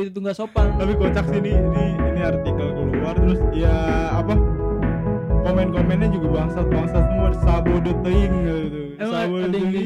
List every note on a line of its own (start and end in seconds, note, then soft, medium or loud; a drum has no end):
0.57 0.68 C#2 loud
0.57 4.08 C#3 medium
0.57 2.44 E3 medium
0.57 2.44 G#3 medium
0.57 0.71 C#4 medium
0.57 6.20 E4 medium
0.57 0.71 E4 medium
0.57 1.06 G#4 medium
0.57 0.71 G#4 loud
0.57 kick loud
0.57 closed hi-hat medium
0.69 0.79 C#2 medium
0.81 0.95 C#4 medium
0.81 0.95 E4 medium
0.81 0.95 G#4 medium
0.81 closed hi-hat medium
0.93 1.03 C#2 loud
1.04 1.15 C#2 medium
1.04 1.18 C#4 medium
1.04 1.18 E4 medium
1.04 1.18 G#4 medium
1.04 1.53 B4 loud
1.04 snare loud
1.04 closed hi-hat medium
1.28 1.38 C#3 medium
1.28 1.42 C#4 medium
1.28 1.42 E4 medium
1.28 1.42 G#4 medium
1.28 closed hi-hat medium
1.51 1.62 C#2 loud
1.51 1.66 C#4 medium
1.51 1.66 E4 medium
1.51 1.66 F#4 loud
1.51 1.98 C#5 loud
1.51 kick medium
1.51 closed hi-hat medium
1.75 1.86 C#3 loud
1.75 1.89 C#4 medium
1.75 1.89 E4 medium
1.75 1.89 G#4 medium
1.75 closed hi-hat medium
1.98 2.09 C#2 loud
1.98 2.13 C#4 medium
1.98 2.13 E4 medium
1.98 2.13 G#4 medium
1.98 2.43 C#5 loud
1.98 snare loud
1.98 closed hi-hat medium
2.22 2.33 E1 medium
2.22 2.36 C#4 medium
2.22 2.36 E4 medium
2.22 2.36 G#4 medium
2.22 closed hi-hat medium
2.46 2.57 F#1 loud
2.46 4.10 F#3 medium
2.46 4.10 A3 medium
2.46 2.60 E4 medium
2.46 2.60 F#4 medium
2.46 2.60 A4 loud
2.46 2.95 B4 loud
2.46 closed hi-hat medium
2.58 2.68 F#1 medium
2.70 2.84 E4 medium
2.70 2.84 F#4 medium
2.70 2.84 A4 medium
2.70 closed hi-hat medium
2.82 2.92 F#1 loud
2.93 3.04 F#1 loud
2.93 3.07 E4 medium
2.93 3.07 F#4 medium
2.93 3.88 A4 medium
2.93 3.07 A4 medium
2.93 snare loud
2.93 closed hi-hat medium
3.17 3.28 F#2 loud
3.17 3.31 E4 medium
3.17 3.31 F#4 medium
3.17 3.31 G#4 medium
3.17 kick medium
3.17 closed hi-hat medium
3.41 3.51 F#1 loud
3.41 3.55 E4 medium
3.41 3.55 F#4 medium
3.41 3.55 G#4 loud
3.41 kick medium
3.41 closed hi-hat medium
3.64 3.75 F#2 loud
3.64 3.78 E4 medium
3.64 3.78 F#4 medium
3.64 3.78 A4 medium
3.64 kick medium
3.64 closed hi-hat medium
3.88 3.98 F#1 loud
3.88 4.02 E4 medium
3.88 4.02 F#4 medium
3.88 4.02 G#4 loud
3.88 4.10 F#5 medium
3.88 snare loud
3.88 closed hi-hat medium
4.12 4.43 G#1 loud
4.12 6.22 B2 medium
4.12 8.09 E3 medium
4.12 6.22 G#3 medium
4.12 4.49 E4 medium
4.12 4.49 G#4 medium
4.12 4.49 B4 loud
4.12 4.34 E5 medium
4.12 closed hi-hat medium
4.35 4.84 G#4 medium
4.35 kick loud
4.35 closed hi-hat medium
4.47 4.58 G#1 loud
4.59 4.73 E4 medium
4.59 4.73 G#4 medium
4.59 4.73 B4 medium
4.59 closed hi-hat medium
4.71 4.81 G#1 medium
4.82 4.93 G#1 loud
4.82 4.96 E4 medium
4.82 4.96 G#4 medium
4.82 5.31 B4 medium
4.82 4.96 C#5 medium
4.82 snare loud
4.82 closed hi-hat medium
5.06 5.17 G#2 loud
5.06 5.20 E4 medium
5.06 5.20 G#4 medium
5.06 5.20 B4 medium
5.06 closed hi-hat medium
5.29 5.40 G#1 loud
5.29 5.44 E4 medium
5.29 5.44 G#4 medium
5.29 5.44 B4 loud
5.29 5.78 C#5 loud
5.29 kick medium
5.29 closed hi-hat medium
5.53 5.64 G#2 medium
5.53 5.67 E4 medium
5.53 5.67 G#4 medium
5.53 5.67 B4 medium
5.53 closed hi-hat medium
5.77 5.87 G#1 loud
5.77 5.91 E4 medium
5.77 5.91 G#4 medium
5.77 6.24 B4 medium
5.77 5.91 B4 medium
5.77 snare loud
5.77 closed hi-hat medium
6.00 6.11 A1 medium
6.00 6.14 E4 medium
6.00 6.14 G#4 medium
6.00 6.14 B4 medium
6.00 closed hi-hat medium
6.24 6.34 B1 loud
6.24 8.12 F#3 medium
6.24 8.11 B3 medium
6.24 6.38 E4 medium
6.24 6.38 F#4 medium
6.24 8.11 F#4 medium
6.24 6.38 B4 loud
6.24 6.68 B4 loud
6.24 closed hi-hat medium
6.36 6.46 B1 loud
6.48 6.61 E4 medium
6.48 6.61 F#4 medium
6.48 6.61 B4 medium
6.48 closed hi-hat medium
6.59 6.70 B1 medium
6.71 6.82 B1 loud
6.71 6.85 E4 medium
6.71 6.85 F#4 medium
6.71 6.85 B4 medium
6.71 7.62 E5 loud
6.71 snare loud
6.71 closed hi-hat medium
6.95 7.06 B2 medium
6.95 7.09 E4 medium
6.95 7.09 F#4 medium
6.95 7.09 B4 medium
6.95 kick medium
6.95 closed hi-hat medium
7.18 7.29 B1 loud
7.18 7.32 E4 medium
7.18 7.32 F#4 medium
7.18 7.32 B4 loud
7.18 kick medium
7.18 closed hi-hat medium
7.42 7.53 B2 loud
7.42 7.56 E4 medium
7.42 7.56 F#4 medium
7.42 7.56 B4 loud
7.42 kick medium
7.42 closed hi-hat medium
7.66 7.76 B1 loud
7.66 7.80 E4 medium
7.66 7.80 F#4 medium
7.66 7.80 B4 medium
7.66 snare loud
7.66 closed hi-hat medium
7.90 8.00 B1 medium
7.90 8.03 E4 medium
7.90 8.03 F#4 medium
7.90 8.03 G#4 medium
7.90 closed hi-hat medium
8.13 8.35 C#2 loud
8.13 8.35 F3 medium
8.13 8.35 G#3 medium
8.13 8.35 C#4 medium
8.13 8.35 F4 medium
8.13 8.35 G#4 medium
8.13 8.35 C#5 medium
8.13 kick loud
8.13 crash medium